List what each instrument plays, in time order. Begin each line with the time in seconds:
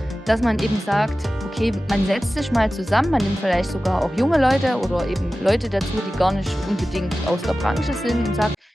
Already playing: electric grand piano D4 F4 C5
0.10 synth arpeggio sound F3, closed hi-hat
0.27 analog synth bass D2, synth arpeggio sound A3, kick, closed hi-hat
0.43 analog synth bass D2, synth arpeggio sound D4, closed hi-hat
0.59 analog synth bass D2, synth arpeggio sound D3, snare, closed hi-hat
0.75 synth arpeggio sound F3, closed hi-hat
0.92 analog synth bass D2, synth arpeggio sound A3, electric grand piano D4 F4 A4, closed hi-hat
1.08 analog synth bass D2, synth arpeggio sound D4, closed hi-hat
1.24 analog synth bass G1, synth arpeggio sound D3, electric grand piano D4 G4 A#4, kick, closed hi-hat
1.41 synth arpeggio sound G3, closed hi-hat
1.57 analog synth bass G2, synth arpeggio sound A#3, kick, closed hi-hat
1.73 analog synth bass G1, synth arpeggio sound D4, closed hi-hat
1.90 analog synth bass G1, synth arpeggio sound D3, snare, closed hi-hat
2.06 synth arpeggio sound G3, closed hi-hat
2.22 analog synth bass G1, synth arpeggio sound A#3, kick, closed hi-hat
2.38 analog synth bass G1, synth arpeggio sound D4, electric grand piano D4 G4 C5, closed hi-hat
2.55 analog synth bass G1, synth arpeggio sound D3, kick, closed hi-hat
2.71 synth arpeggio sound G3, closed hi-hat
2.87 analog synth bass G1, synth arpeggio sound A#3, closed hi-hat
3.04 analog synth bass G1, synth arpeggio sound D4, closed hi-hat
3.20 analog synth bass G1, synth arpeggio sound D3, snare, closed hi-hat
3.36 synth arpeggio sound G3, closed hi-hat
3.52 analog synth bass G1, synth arpeggio sound A#3, electric grand piano D4 G4 A#4, closed hi-hat
3.69 analog synth bass G1, synth arpeggio sound D4, closed hi-hat
3.85 analog synth bass G1, synth arpeggio sound D3, electric grand piano D4 G4 A#4, kick, closed hi-hat
4.02 synth arpeggio sound G3, closed hi-hat
4.18 analog synth bass G2, synth arpeggio sound A#3, closed hi-hat
4.34 analog synth bass G1, synth arpeggio sound D4, closed hi-hat
4.50 analog synth bass G1, synth arpeggio sound D3, snare, closed hi-hat
4.67 synth arpeggio sound G3, closed hi-hat
4.83 analog synth bass G1, synth arpeggio sound A#3, closed hi-hat
4.99 analog synth bass G1, synth arpeggio sound D4, electric grand piano D4 G4 C5, closed hi-hat
5.16 analog synth bass G1, synth arpeggio sound D3, kick, closed hi-hat
5.32 synth arpeggio sound G3, snare, closed hi-hat
5.48 analog synth bass G2, synth arpeggio sound A#3, kick, closed hi-hat
5.64 analog synth bass G1, synth arpeggio sound D4, closed hi-hat
5.81 analog synth bass F1, synth arpeggio sound D3, snare, closed hi-hat
5.97 synth arpeggio sound G3, electric grand piano D4 G4 A4, closed hi-hat
6.13 analog synth bass G1, synth arpeggio sound A#3, closed hi-hat
6.30 analog synth bass G1, synth arpeggio sound D4, closed hi-hat
6.46 analog synth bass D2, analog synth pad A2 D3 F3 D4 F4, synth arpeggio sound D3, electric grand piano D4 F4 A4, kick, closed hi-hat, crash
6.62 synth arpeggio sound F3, closed hi-hat
6.79 analog synth bass D1, synth arpeggio sound A3, kick, open hi-hat
6.95 analog synth bass D2, synth arpeggio sound D4, closed hi-hat
7.11 analog synth bass D2, synth arpeggio sound D3, snare, closed hi-hat
7.28 synth arpeggio sound F3, closed hi-hat
7.44 analog synth bass D2, synth arpeggio sound A3, lead electric guitar A#4, open hi-hat
7.60 analog synth bass D2, synth arpeggio sound D4, electric grand piano D4 F4 C5, closed hi-hat
7.76 analog synth bass D2, synth arpeggio sound D3, lead electric guitar A4, kick, closed hi-hat
7.93 synth arpeggio sound F3, lead electric guitar E4, closed hi-hat
8.09 analog synth bass D2, synth arpeggio sound A3, lead electric guitar F4, open hi-hat
8.25 analog synth bass D2, synth arpeggio sound D4, closed hi-hat
8.42 analog synth bass D2, synth arpeggio sound D3, snare, closed hi-hat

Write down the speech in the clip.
dass man eben sagt, okay, man setzt sich mal zusammen, man nimmt vielleicht sogar auch junge Leute oder eben Leute dazu, die gar nicht unbedingt aus der Branche sind und sagt,